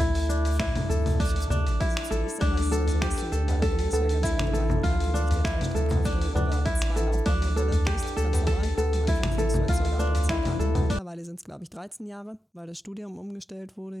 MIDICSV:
0, 0, Header, 1, 6, 480
1, 0, Start_track
1, 0, Tempo, 606061
1, 1912, Time_signature, 4, 2, 24, 8
1, 8704, End_track
2, 0, Start_track
2, 0, Title_t, "Kora"
2, 0, Program_c, 0, 46
2, 0, Note_on_c, 0, 64, 102
2, 0, Note_on_c, 0, 69, 82
2, 231, Note_on_c, 0, 62, 80
2, 467, Note_off_c, 0, 64, 0
2, 471, Note_on_c, 0, 64, 79
2, 705, Note_off_c, 0, 69, 0
2, 709, Note_on_c, 0, 69, 71
2, 946, Note_off_c, 0, 62, 0
2, 949, Note_on_c, 0, 62, 86
2, 1187, Note_off_c, 0, 62, 0
2, 1190, Note_on_c, 0, 62, 81
2, 1425, Note_off_c, 0, 64, 0
2, 1428, Note_on_c, 0, 64, 86
2, 1665, Note_off_c, 0, 69, 0
2, 1668, Note_on_c, 0, 69, 78
2, 1905, Note_off_c, 0, 62, 0
2, 1908, Note_on_c, 0, 62, 104
2, 2148, Note_off_c, 0, 69, 0
2, 2151, Note_on_c, 0, 69, 80
2, 2387, Note_on_c, 0, 67, 79
2, 2626, Note_off_c, 0, 69, 0
2, 2629, Note_on_c, 0, 69, 75
2, 2669, Note_off_c, 0, 64, 0
2, 2865, Note_off_c, 0, 69, 0
2, 2868, Note_on_c, 0, 69, 107
2, 3111, Note_off_c, 0, 69, 0
2, 3114, Note_on_c, 0, 69, 74
2, 3238, Note_off_c, 0, 62, 0
2, 3350, Note_on_c, 0, 64, 91
2, 3506, Note_off_c, 0, 67, 0
2, 3587, Note_off_c, 0, 69, 0
2, 3590, Note_on_c, 0, 69, 80
2, 3828, Note_on_c, 0, 65, 101
2, 3876, Note_off_c, 0, 64, 0
2, 4070, Note_on_c, 0, 62, 78
2, 4312, Note_on_c, 0, 64, 77
2, 4359, Note_off_c, 0, 65, 0
2, 4549, Note_off_c, 0, 69, 0
2, 4552, Note_on_c, 0, 69, 73
2, 4790, Note_off_c, 0, 62, 0
2, 4793, Note_on_c, 0, 62, 84
2, 5030, Note_off_c, 0, 62, 0
2, 5033, Note_on_c, 0, 62, 80
2, 5267, Note_off_c, 0, 64, 0
2, 5270, Note_on_c, 0, 64, 91
2, 5507, Note_off_c, 0, 69, 0
2, 5511, Note_on_c, 0, 69, 75
2, 5745, Note_off_c, 0, 62, 0
2, 5748, Note_on_c, 0, 62, 106
2, 5987, Note_off_c, 0, 69, 0
2, 5990, Note_on_c, 0, 69, 76
2, 6228, Note_on_c, 0, 67, 83
2, 6463, Note_off_c, 0, 69, 0
2, 6466, Note_on_c, 0, 69, 75
2, 6511, Note_off_c, 0, 64, 0
2, 6706, Note_off_c, 0, 69, 0
2, 6709, Note_on_c, 0, 69, 108
2, 6947, Note_off_c, 0, 69, 0
2, 6950, Note_on_c, 0, 69, 77
2, 7078, Note_off_c, 0, 62, 0
2, 7193, Note_on_c, 0, 64, 93
2, 7347, Note_off_c, 0, 67, 0
2, 7427, Note_off_c, 0, 69, 0
2, 7430, Note_on_c, 0, 69, 81
2, 7675, Note_on_c, 0, 65, 101
2, 7722, Note_off_c, 0, 64, 0
2, 7915, Note_on_c, 0, 62, 77
2, 8152, Note_on_c, 0, 64, 76
2, 8199, Note_off_c, 0, 65, 0
2, 8388, Note_off_c, 0, 69, 0
2, 8391, Note_on_c, 0, 69, 79
2, 8628, Note_off_c, 0, 62, 0
2, 8632, Note_on_c, 0, 62, 88
2, 8704, Note_off_c, 0, 62, 0
2, 8704, Note_off_c, 0, 64, 0
2, 8704, Note_off_c, 0, 69, 0
2, 8704, End_track
3, 0, Start_track
3, 0, Title_t, "Singing bowl"
3, 0, Program_c, 1, 14
3, 1908, Note_on_c, 1, 62, 71
3, 8704, Note_off_c, 1, 62, 0
3, 8704, End_track
4, 0, Start_track
4, 0, Title_t, "Analog synth bass"
4, 0, Program_c, 2, 38
4, 0, Note_on_c, 2, 38, 100
4, 554, Note_off_c, 2, 38, 0
4, 710, Note_on_c, 2, 38, 89
4, 1152, Note_off_c, 2, 38, 0
4, 1189, Note_on_c, 2, 38, 82
4, 1320, Note_on_c, 2, 33, 95
4, 1332, Note_off_c, 2, 38, 0
4, 1408, Note_off_c, 2, 33, 0
4, 1670, Note_on_c, 2, 33, 81
4, 1771, Note_off_c, 2, 33, 0
4, 1912, Note_on_c, 2, 38, 100
4, 2475, Note_off_c, 2, 38, 0
4, 2632, Note_on_c, 2, 38, 86
4, 3073, Note_off_c, 2, 38, 0
4, 3110, Note_on_c, 2, 38, 83
4, 3434, Note_off_c, 2, 38, 0
4, 3479, Note_on_c, 2, 33, 113
4, 3792, Note_off_c, 2, 33, 0
4, 3834, Note_on_c, 2, 38, 103
4, 4396, Note_off_c, 2, 38, 0
4, 4551, Note_on_c, 2, 38, 88
4, 4992, Note_off_c, 2, 38, 0
4, 5029, Note_on_c, 2, 38, 85
4, 5354, Note_off_c, 2, 38, 0
4, 5393, Note_on_c, 2, 33, 118
4, 5710, Note_off_c, 2, 33, 0
4, 5753, Note_on_c, 2, 38, 104
4, 6316, Note_off_c, 2, 38, 0
4, 6473, Note_on_c, 2, 38, 86
4, 6913, Note_off_c, 2, 38, 0
4, 6951, Note_on_c, 2, 38, 78
4, 7275, Note_off_c, 2, 38, 0
4, 7316, Note_on_c, 2, 33, 109
4, 7631, Note_off_c, 2, 33, 0
4, 7671, Note_on_c, 2, 38, 104
4, 8234, Note_off_c, 2, 38, 0
4, 8388, Note_on_c, 2, 38, 86
4, 8704, Note_off_c, 2, 38, 0
4, 8704, End_track
5, 0, Start_track
5, 0, Title_t, "Tabla"
5, 2144, Note_on_c, 9, 63, 68
5, 2148, Note_on_c, 9, 60, 64
5, 2223, Note_off_c, 9, 63, 0
5, 2227, Note_off_c, 9, 60, 0
5, 2273, Note_on_c, 9, 64, 88
5, 2353, Note_off_c, 9, 64, 0
5, 2515, Note_on_c, 9, 63, 57
5, 2594, Note_off_c, 9, 63, 0
5, 2759, Note_on_c, 9, 64, 98
5, 2763, Note_on_c, 9, 60, 67
5, 2838, Note_off_c, 9, 64, 0
5, 2842, Note_off_c, 9, 60, 0
5, 3111, Note_on_c, 9, 60, 76
5, 3190, Note_off_c, 9, 60, 0
5, 3593, Note_on_c, 9, 63, 59
5, 3672, Note_off_c, 9, 63, 0
5, 4076, Note_on_c, 9, 63, 70
5, 4156, Note_off_c, 9, 63, 0
5, 4205, Note_on_c, 9, 64, 88
5, 4285, Note_off_c, 9, 64, 0
5, 4437, Note_on_c, 9, 63, 68
5, 4516, Note_off_c, 9, 63, 0
5, 4681, Note_on_c, 9, 60, 67
5, 4688, Note_on_c, 9, 64, 83
5, 4760, Note_off_c, 9, 60, 0
5, 4768, Note_off_c, 9, 64, 0
5, 5029, Note_on_c, 9, 60, 82
5, 5108, Note_off_c, 9, 60, 0
5, 5164, Note_on_c, 9, 60, 66
5, 5243, Note_off_c, 9, 60, 0
5, 5516, Note_on_c, 9, 60, 57
5, 5596, Note_off_c, 9, 60, 0
5, 5989, Note_on_c, 9, 63, 67
5, 5998, Note_on_c, 9, 60, 61
5, 6068, Note_off_c, 9, 63, 0
5, 6077, Note_off_c, 9, 60, 0
5, 6108, Note_on_c, 9, 64, 97
5, 6187, Note_off_c, 9, 64, 0
5, 6358, Note_on_c, 9, 63, 67
5, 6437, Note_off_c, 9, 63, 0
5, 6600, Note_on_c, 9, 60, 72
5, 6600, Note_on_c, 9, 64, 83
5, 6679, Note_off_c, 9, 64, 0
5, 6680, Note_off_c, 9, 60, 0
5, 6949, Note_on_c, 9, 60, 74
5, 7029, Note_off_c, 9, 60, 0
5, 7432, Note_on_c, 9, 63, 69
5, 7511, Note_off_c, 9, 63, 0
5, 7907, Note_on_c, 9, 63, 74
5, 7986, Note_off_c, 9, 63, 0
5, 8035, Note_on_c, 9, 64, 87
5, 8114, Note_off_c, 9, 64, 0
5, 8275, Note_on_c, 9, 63, 73
5, 8355, Note_off_c, 9, 63, 0
5, 8513, Note_on_c, 9, 60, 75
5, 8516, Note_on_c, 9, 64, 96
5, 8593, Note_off_c, 9, 60, 0
5, 8595, Note_off_c, 9, 64, 0
5, 8704, End_track
6, 0, Start_track
6, 0, Title_t, "Drums"
6, 0, Note_on_c, 9, 82, 49
6, 79, Note_off_c, 9, 82, 0
6, 120, Note_on_c, 9, 46, 43
6, 127, Note_on_c, 9, 82, 23
6, 199, Note_off_c, 9, 46, 0
6, 206, Note_off_c, 9, 82, 0
6, 236, Note_on_c, 9, 82, 86
6, 315, Note_off_c, 9, 82, 0
6, 357, Note_on_c, 9, 46, 30
6, 364, Note_on_c, 9, 82, 37
6, 436, Note_off_c, 9, 46, 0
6, 443, Note_off_c, 9, 82, 0
6, 472, Note_on_c, 9, 26, 80
6, 472, Note_on_c, 9, 36, 106
6, 472, Note_on_c, 9, 46, 69
6, 479, Note_on_c, 9, 82, 50
6, 551, Note_off_c, 9, 26, 0
6, 551, Note_off_c, 9, 36, 0
6, 551, Note_off_c, 9, 46, 0
6, 558, Note_off_c, 9, 82, 0
6, 598, Note_on_c, 9, 46, 44
6, 598, Note_on_c, 9, 64, 76
6, 605, Note_on_c, 9, 82, 21
6, 677, Note_off_c, 9, 46, 0
6, 677, Note_off_c, 9, 64, 0
6, 684, Note_off_c, 9, 82, 0
6, 718, Note_on_c, 9, 82, 79
6, 798, Note_off_c, 9, 82, 0
6, 839, Note_on_c, 9, 46, 29
6, 839, Note_on_c, 9, 64, 69
6, 846, Note_on_c, 9, 82, 34
6, 918, Note_off_c, 9, 46, 0
6, 918, Note_off_c, 9, 64, 0
6, 925, Note_off_c, 9, 82, 0
6, 950, Note_on_c, 9, 36, 108
6, 951, Note_on_c, 9, 46, 72
6, 958, Note_on_c, 9, 82, 49
6, 1029, Note_off_c, 9, 36, 0
6, 1030, Note_off_c, 9, 46, 0
6, 1038, Note_off_c, 9, 82, 0
6, 1077, Note_on_c, 9, 46, 45
6, 1084, Note_on_c, 9, 82, 24
6, 1157, Note_off_c, 9, 46, 0
6, 1164, Note_off_c, 9, 82, 0
6, 1191, Note_on_c, 9, 64, 63
6, 1199, Note_on_c, 9, 82, 87
6, 1271, Note_off_c, 9, 64, 0
6, 1278, Note_off_c, 9, 82, 0
6, 1319, Note_on_c, 9, 46, 29
6, 1326, Note_on_c, 9, 82, 33
6, 1398, Note_off_c, 9, 46, 0
6, 1405, Note_off_c, 9, 82, 0
6, 1431, Note_on_c, 9, 36, 109
6, 1431, Note_on_c, 9, 46, 64
6, 1438, Note_on_c, 9, 82, 45
6, 1510, Note_off_c, 9, 36, 0
6, 1510, Note_off_c, 9, 46, 0
6, 1517, Note_off_c, 9, 82, 0
6, 1560, Note_on_c, 9, 26, 80
6, 1560, Note_on_c, 9, 46, 42
6, 1567, Note_on_c, 9, 82, 24
6, 1639, Note_off_c, 9, 26, 0
6, 1639, Note_off_c, 9, 46, 0
6, 1646, Note_off_c, 9, 82, 0
6, 1678, Note_on_c, 9, 82, 84
6, 1757, Note_off_c, 9, 82, 0
6, 1808, Note_on_c, 9, 82, 33
6, 1887, Note_off_c, 9, 82, 0
6, 1910, Note_on_c, 9, 46, 64
6, 1911, Note_on_c, 9, 36, 112
6, 1917, Note_on_c, 9, 82, 43
6, 1989, Note_off_c, 9, 46, 0
6, 1990, Note_off_c, 9, 36, 0
6, 1996, Note_off_c, 9, 82, 0
6, 2039, Note_on_c, 9, 46, 44
6, 2046, Note_on_c, 9, 82, 22
6, 2118, Note_off_c, 9, 46, 0
6, 2125, Note_off_c, 9, 82, 0
6, 2158, Note_on_c, 9, 82, 83
6, 2237, Note_off_c, 9, 82, 0
6, 2278, Note_on_c, 9, 46, 31
6, 2285, Note_on_c, 9, 82, 35
6, 2357, Note_off_c, 9, 46, 0
6, 2364, Note_off_c, 9, 82, 0
6, 2391, Note_on_c, 9, 26, 84
6, 2391, Note_on_c, 9, 46, 72
6, 2392, Note_on_c, 9, 36, 111
6, 2398, Note_on_c, 9, 82, 47
6, 2470, Note_off_c, 9, 26, 0
6, 2470, Note_off_c, 9, 46, 0
6, 2471, Note_off_c, 9, 36, 0
6, 2477, Note_off_c, 9, 82, 0
6, 2517, Note_on_c, 9, 46, 44
6, 2524, Note_on_c, 9, 82, 22
6, 2596, Note_off_c, 9, 46, 0
6, 2603, Note_off_c, 9, 82, 0
6, 2635, Note_on_c, 9, 82, 73
6, 2714, Note_off_c, 9, 82, 0
6, 2757, Note_on_c, 9, 46, 29
6, 2764, Note_on_c, 9, 82, 32
6, 2837, Note_off_c, 9, 46, 0
6, 2844, Note_off_c, 9, 82, 0
6, 2870, Note_on_c, 9, 46, 68
6, 2873, Note_on_c, 9, 36, 111
6, 2877, Note_on_c, 9, 82, 46
6, 2949, Note_off_c, 9, 46, 0
6, 2952, Note_off_c, 9, 36, 0
6, 2956, Note_off_c, 9, 82, 0
6, 2999, Note_on_c, 9, 46, 42
6, 3006, Note_on_c, 9, 82, 22
6, 3078, Note_off_c, 9, 46, 0
6, 3085, Note_off_c, 9, 82, 0
6, 3119, Note_on_c, 9, 82, 82
6, 3198, Note_off_c, 9, 82, 0
6, 3242, Note_on_c, 9, 46, 30
6, 3249, Note_on_c, 9, 82, 32
6, 3321, Note_off_c, 9, 46, 0
6, 3328, Note_off_c, 9, 82, 0
6, 3352, Note_on_c, 9, 46, 60
6, 3353, Note_on_c, 9, 36, 108
6, 3359, Note_on_c, 9, 82, 47
6, 3431, Note_off_c, 9, 46, 0
6, 3432, Note_off_c, 9, 36, 0
6, 3438, Note_off_c, 9, 82, 0
6, 3480, Note_on_c, 9, 26, 78
6, 3480, Note_on_c, 9, 46, 44
6, 3480, Note_on_c, 9, 64, 81
6, 3487, Note_on_c, 9, 82, 23
6, 3560, Note_off_c, 9, 26, 0
6, 3560, Note_off_c, 9, 46, 0
6, 3560, Note_off_c, 9, 64, 0
6, 3567, Note_off_c, 9, 82, 0
6, 3600, Note_on_c, 9, 82, 80
6, 3679, Note_off_c, 9, 82, 0
6, 3720, Note_on_c, 9, 64, 79
6, 3727, Note_on_c, 9, 82, 33
6, 3799, Note_off_c, 9, 64, 0
6, 3806, Note_off_c, 9, 82, 0
6, 3834, Note_on_c, 9, 46, 68
6, 3835, Note_on_c, 9, 36, 110
6, 3841, Note_on_c, 9, 82, 44
6, 3914, Note_off_c, 9, 36, 0
6, 3914, Note_off_c, 9, 46, 0
6, 3921, Note_off_c, 9, 82, 0
6, 3963, Note_on_c, 9, 46, 41
6, 3970, Note_on_c, 9, 82, 21
6, 4043, Note_off_c, 9, 46, 0
6, 4050, Note_off_c, 9, 82, 0
6, 4083, Note_on_c, 9, 82, 77
6, 4162, Note_off_c, 9, 82, 0
6, 4204, Note_on_c, 9, 46, 32
6, 4211, Note_on_c, 9, 82, 34
6, 4283, Note_off_c, 9, 46, 0
6, 4290, Note_off_c, 9, 82, 0
6, 4314, Note_on_c, 9, 36, 107
6, 4316, Note_on_c, 9, 26, 81
6, 4316, Note_on_c, 9, 46, 68
6, 4323, Note_on_c, 9, 82, 46
6, 4393, Note_off_c, 9, 36, 0
6, 4395, Note_off_c, 9, 26, 0
6, 4395, Note_off_c, 9, 46, 0
6, 4402, Note_off_c, 9, 82, 0
6, 4444, Note_on_c, 9, 46, 45
6, 4444, Note_on_c, 9, 64, 82
6, 4451, Note_on_c, 9, 82, 22
6, 4523, Note_off_c, 9, 46, 0
6, 4523, Note_off_c, 9, 64, 0
6, 4530, Note_off_c, 9, 82, 0
6, 4562, Note_on_c, 9, 82, 73
6, 4641, Note_off_c, 9, 82, 0
6, 4680, Note_on_c, 9, 46, 29
6, 4680, Note_on_c, 9, 64, 78
6, 4687, Note_on_c, 9, 82, 30
6, 4759, Note_off_c, 9, 46, 0
6, 4759, Note_off_c, 9, 64, 0
6, 4766, Note_off_c, 9, 82, 0
6, 4794, Note_on_c, 9, 36, 109
6, 4795, Note_on_c, 9, 46, 69
6, 4802, Note_on_c, 9, 82, 46
6, 4873, Note_off_c, 9, 36, 0
6, 4875, Note_off_c, 9, 46, 0
6, 4881, Note_off_c, 9, 82, 0
6, 4922, Note_on_c, 9, 46, 47
6, 4929, Note_on_c, 9, 82, 23
6, 5001, Note_off_c, 9, 46, 0
6, 5008, Note_off_c, 9, 82, 0
6, 5034, Note_on_c, 9, 64, 68
6, 5041, Note_on_c, 9, 82, 71
6, 5113, Note_off_c, 9, 64, 0
6, 5120, Note_off_c, 9, 82, 0
6, 5161, Note_on_c, 9, 46, 32
6, 5168, Note_on_c, 9, 82, 33
6, 5241, Note_off_c, 9, 46, 0
6, 5248, Note_off_c, 9, 82, 0
6, 5272, Note_on_c, 9, 46, 65
6, 5273, Note_on_c, 9, 36, 111
6, 5279, Note_on_c, 9, 82, 43
6, 5351, Note_off_c, 9, 46, 0
6, 5353, Note_off_c, 9, 36, 0
6, 5358, Note_off_c, 9, 82, 0
6, 5400, Note_on_c, 9, 26, 72
6, 5400, Note_on_c, 9, 46, 44
6, 5407, Note_on_c, 9, 82, 23
6, 5479, Note_off_c, 9, 26, 0
6, 5479, Note_off_c, 9, 46, 0
6, 5486, Note_off_c, 9, 82, 0
6, 5518, Note_on_c, 9, 82, 82
6, 5597, Note_off_c, 9, 82, 0
6, 5645, Note_on_c, 9, 82, 33
6, 5724, Note_off_c, 9, 82, 0
6, 5748, Note_on_c, 9, 46, 70
6, 5753, Note_on_c, 9, 36, 107
6, 5755, Note_on_c, 9, 82, 44
6, 5827, Note_off_c, 9, 46, 0
6, 5832, Note_off_c, 9, 36, 0
6, 5834, Note_off_c, 9, 82, 0
6, 5877, Note_on_c, 9, 46, 44
6, 5884, Note_on_c, 9, 82, 22
6, 5956, Note_off_c, 9, 46, 0
6, 5964, Note_off_c, 9, 82, 0
6, 5998, Note_on_c, 9, 82, 82
6, 6077, Note_off_c, 9, 82, 0
6, 6117, Note_on_c, 9, 46, 34
6, 6124, Note_on_c, 9, 82, 33
6, 6196, Note_off_c, 9, 46, 0
6, 6203, Note_off_c, 9, 82, 0
6, 6231, Note_on_c, 9, 26, 83
6, 6231, Note_on_c, 9, 46, 71
6, 6232, Note_on_c, 9, 36, 103
6, 6238, Note_on_c, 9, 82, 45
6, 6310, Note_off_c, 9, 26, 0
6, 6310, Note_off_c, 9, 46, 0
6, 6312, Note_off_c, 9, 36, 0
6, 6317, Note_off_c, 9, 82, 0
6, 6357, Note_on_c, 9, 46, 49
6, 6364, Note_on_c, 9, 82, 22
6, 6436, Note_off_c, 9, 46, 0
6, 6443, Note_off_c, 9, 82, 0
6, 6475, Note_on_c, 9, 82, 70
6, 6554, Note_off_c, 9, 82, 0
6, 6598, Note_on_c, 9, 46, 32
6, 6605, Note_on_c, 9, 82, 30
6, 6677, Note_off_c, 9, 46, 0
6, 6684, Note_off_c, 9, 82, 0
6, 6707, Note_on_c, 9, 46, 72
6, 6712, Note_on_c, 9, 36, 99
6, 6714, Note_on_c, 9, 82, 45
6, 6786, Note_off_c, 9, 46, 0
6, 6791, Note_off_c, 9, 36, 0
6, 6793, Note_off_c, 9, 82, 0
6, 6837, Note_on_c, 9, 46, 47
6, 6844, Note_on_c, 9, 82, 22
6, 6917, Note_off_c, 9, 46, 0
6, 6924, Note_off_c, 9, 82, 0
6, 6955, Note_on_c, 9, 82, 75
6, 7034, Note_off_c, 9, 82, 0
6, 7074, Note_on_c, 9, 46, 33
6, 7081, Note_on_c, 9, 82, 31
6, 7153, Note_off_c, 9, 46, 0
6, 7160, Note_off_c, 9, 82, 0
6, 7186, Note_on_c, 9, 46, 70
6, 7191, Note_on_c, 9, 36, 105
6, 7193, Note_on_c, 9, 82, 42
6, 7265, Note_off_c, 9, 46, 0
6, 7270, Note_off_c, 9, 36, 0
6, 7272, Note_off_c, 9, 82, 0
6, 7314, Note_on_c, 9, 26, 76
6, 7314, Note_on_c, 9, 46, 49
6, 7314, Note_on_c, 9, 64, 90
6, 7321, Note_on_c, 9, 82, 22
6, 7393, Note_off_c, 9, 26, 0
6, 7393, Note_off_c, 9, 46, 0
6, 7393, Note_off_c, 9, 64, 0
6, 7400, Note_off_c, 9, 82, 0
6, 7435, Note_on_c, 9, 82, 74
6, 7514, Note_off_c, 9, 82, 0
6, 7557, Note_on_c, 9, 64, 81
6, 7564, Note_on_c, 9, 82, 29
6, 7636, Note_off_c, 9, 64, 0
6, 7644, Note_off_c, 9, 82, 0
6, 7669, Note_on_c, 9, 46, 67
6, 7672, Note_on_c, 9, 36, 103
6, 7676, Note_on_c, 9, 82, 41
6, 7748, Note_off_c, 9, 46, 0
6, 7751, Note_off_c, 9, 36, 0
6, 7755, Note_off_c, 9, 82, 0
6, 7800, Note_on_c, 9, 46, 45
6, 7807, Note_on_c, 9, 82, 21
6, 7879, Note_off_c, 9, 46, 0
6, 7886, Note_off_c, 9, 82, 0
6, 7917, Note_on_c, 9, 82, 75
6, 7996, Note_off_c, 9, 82, 0
6, 8037, Note_on_c, 9, 46, 35
6, 8044, Note_on_c, 9, 82, 31
6, 8116, Note_off_c, 9, 46, 0
6, 8123, Note_off_c, 9, 82, 0
6, 8151, Note_on_c, 9, 26, 82
6, 8151, Note_on_c, 9, 46, 72
6, 8152, Note_on_c, 9, 36, 97
6, 8158, Note_on_c, 9, 82, 48
6, 8231, Note_off_c, 9, 26, 0
6, 8231, Note_off_c, 9, 36, 0
6, 8231, Note_off_c, 9, 46, 0
6, 8238, Note_off_c, 9, 82, 0
6, 8279, Note_on_c, 9, 46, 46
6, 8279, Note_on_c, 9, 64, 81
6, 8286, Note_on_c, 9, 82, 22
6, 8358, Note_off_c, 9, 46, 0
6, 8358, Note_off_c, 9, 64, 0
6, 8365, Note_off_c, 9, 82, 0
6, 8399, Note_on_c, 9, 82, 74
6, 8478, Note_off_c, 9, 82, 0
6, 8516, Note_on_c, 9, 46, 35
6, 8516, Note_on_c, 9, 64, 80
6, 8523, Note_on_c, 9, 82, 31
6, 8595, Note_off_c, 9, 46, 0
6, 8595, Note_off_c, 9, 64, 0
6, 8602, Note_off_c, 9, 82, 0
6, 8632, Note_on_c, 9, 36, 104
6, 8633, Note_on_c, 9, 46, 73
6, 8640, Note_on_c, 9, 82, 46
6, 8704, Note_off_c, 9, 36, 0
6, 8704, Note_off_c, 9, 46, 0
6, 8704, Note_off_c, 9, 82, 0
6, 8704, End_track
0, 0, End_of_file